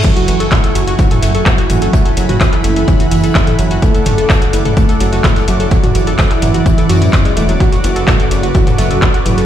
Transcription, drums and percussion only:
0.04 kick loud
0.04 closed hi-hat medium
0.04 crash medium
0.17 closed hi-hat medium
0.17 closed hi-hat soft
0.28 closed hi-hat medium
0.28 closed hi-hat loud
0.40 closed hi-hat medium
0.51 kick loud
0.51 snare loud
0.51 clap loud
0.51 closed hi-hat medium
0.51 mid tom medium
0.64 closed hi-hat medium
0.75 closed hi-hat medium
0.75 closed hi-hat loud
0.88 closed hi-hat medium
0.98 kick loud
0.98 closed hi-hat medium
1.11 closed hi-hat soft
1.11 closed hi-hat medium
1.11 mid tom medium
1.22 snare loud
1.22 closed hi-hat loud
1.22 closed hi-hat medium
1.35 closed hi-hat medium
1.46 kick loud
1.46 clap loud
1.46 closed hi-hat medium
1.58 closed hi-hat medium
1.70 closed hi-hat loud
1.70 closed hi-hat medium
1.70 mid tom medium
1.82 closed hi-hat medium
1.82 closed hi-hat soft
1.93 kick loud
1.93 closed hi-hat medium
2.06 closed hi-hat medium
2.17 closed hi-hat medium
2.17 closed hi-hat loud
2.29 closed hi-hat medium
2.29 mid tom medium
2.41 kick loud
2.41 snare loud
2.41 clap loud
2.41 closed hi-hat medium
2.53 clap soft
2.53 closed hi-hat medium
2.64 closed hi-hat medium
2.64 closed hi-hat loud
2.76 closed hi-hat medium
2.88 kick loud
2.88 closed hi-hat medium
2.88 mid tom medium
3.00 closed hi-hat soft
3.00 closed hi-hat medium
3.11 closed hi-hat loud
3.11 open hi-hat medium
3.24 closed hi-hat medium
3.35 kick loud
3.35 snare loud
3.35 clap loud
3.35 closed hi-hat medium
3.47 closed hi-hat medium
3.47 mid tom medium
3.59 closed hi-hat loud
3.59 closed hi-hat medium
3.71 closed hi-hat medium
3.82 kick loud
3.82 closed hi-hat medium
3.82 closed hi-hat loud
3.95 closed hi-hat medium
3.95 closed hi-hat soft
4.05 closed hi-hat medium
4.05 closed hi-hat loud
4.05 mid tom medium
4.18 closed hi-hat medium
4.30 kick loud
4.30 snare loud
4.30 clap loud
4.30 closed hi-hat medium
4.42 closed hi-hat medium
4.53 closed hi-hat medium
4.53 closed hi-hat loud
4.65 closed hi-hat medium
4.65 mid tom medium
4.77 kick loud
4.77 closed hi-hat medium
4.88 closed hi-hat soft
4.88 closed hi-hat medium
5.00 closed hi-hat loud
5.00 closed hi-hat medium
5.13 snare medium
5.13 closed hi-hat medium
5.24 kick loud
5.24 snare loud
5.24 clap loud
5.24 closed hi-hat medium
5.24 mid tom medium
5.36 snare medium
5.36 closed hi-hat medium
5.48 closed hi-hat medium
5.48 closed hi-hat loud
5.60 closed hi-hat medium
5.71 kick loud
5.71 closed hi-hat medium
5.84 closed hi-hat medium
5.84 mid tom medium
5.95 closed hi-hat loud
5.95 closed hi-hat medium
6.07 closed hi-hat medium
6.18 kick loud
6.18 snare loud
6.18 clap loud
6.18 closed hi-hat medium
6.31 clap soft
6.31 closed hi-hat medium
6.42 closed hi-hat loud
6.42 closed hi-hat medium
6.42 mid tom medium
6.54 closed hi-hat medium
6.66 kick loud
6.66 closed hi-hat medium
6.78 closed hi-hat medium
6.89 closed hi-hat loud
6.89 open hi-hat medium
7.02 closed hi-hat medium
7.02 mid tom medium
7.13 kick loud
7.13 snare loud
7.13 clap loud
7.13 closed hi-hat medium
7.25 closed hi-hat medium
7.37 closed hi-hat loud
7.37 closed hi-hat medium
7.49 closed hi-hat medium
7.60 kick loud
7.60 closed hi-hat medium
7.73 closed hi-hat medium
7.84 closed hi-hat loud
7.84 closed hi-hat medium
7.96 closed hi-hat medium
8.08 kick loud
8.08 snare loud
8.08 clap loud
8.08 closed hi-hat medium
8.08 mid tom medium
8.20 closed hi-hat medium
8.31 closed hi-hat medium
8.31 closed hi-hat loud
8.43 closed hi-hat medium
8.54 kick loud
8.54 closed hi-hat medium
8.67 closed hi-hat medium
8.67 closed hi-hat soft
8.67 mid tom loud
8.78 snare loud
8.78 closed hi-hat loud
8.78 closed hi-hat medium
8.91 closed hi-hat medium
9.02 kick loud
9.02 clap loud
9.02 closed hi-hat medium
9.14 closed hi-hat medium
9.25 closed hi-hat medium
9.25 closed hi-hat loud
9.25 mid tom medium
9.38 closed hi-hat medium
9.38 closed hi-hat soft

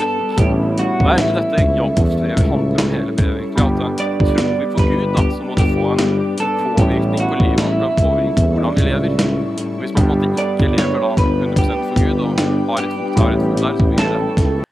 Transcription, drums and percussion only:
0.38 kick loud
0.38 closed hi-hat medium
0.78 closed hi-hat medium
1.00 kick medium
1.18 snare loud
1.18 closed hi-hat medium
1.58 kick medium
1.58 closed hi-hat medium
1.97 kick medium
1.97 closed hi-hat medium
2.37 kick loud
2.37 closed hi-hat medium
2.78 snare loud
2.78 closed hi-hat medium
3.18 kick medium
3.18 closed hi-hat medium
3.58 kick loud
3.58 closed hi-hat medium
3.98 closed hi-hat medium
4.20 kick medium
4.38 snare medium
4.38 closed hi-hat medium
4.78 kick medium
4.78 snare soft
4.78 closed hi-hat medium
5.17 kick medium
5.17 closed hi-hat medium
5.57 kick loud
5.57 closed hi-hat medium
5.99 snare loud
5.99 closed hi-hat medium
6.38 closed hi-hat medium
6.77 kick loud
6.77 closed hi-hat medium
7.17 closed hi-hat medium
7.40 kick medium
7.58 snare loud
7.58 closed hi-hat medium
7.97 kick medium
7.97 closed hi-hat medium
8.37 kick medium
8.37 closed hi-hat medium
8.77 kick loud
8.77 closed hi-hat medium
9.19 snare loud
9.19 closed hi-hat medium
9.58 closed hi-hat medium
9.97 kick loud
9.97 closed hi-hat medium
10.37 closed hi-hat medium
10.60 kick medium
10.78 snare loud
10.78 closed hi-hat medium
11.17 kick medium
11.17 snare soft
11.17 closed hi-hat medium
11.56 kick medium
11.56 closed hi-hat medium
11.96 kick loud
11.96 closed hi-hat medium
12.38 snare loud
12.38 closed hi-hat medium
12.77 closed hi-hat medium
13.17 kick loud
13.17 closed hi-hat loud
13.57 closed hi-hat medium
13.80 kick medium
13.98 snare loud
13.98 closed hi-hat medium
14.37 kick medium
14.37 snare soft
14.37 closed hi-hat medium

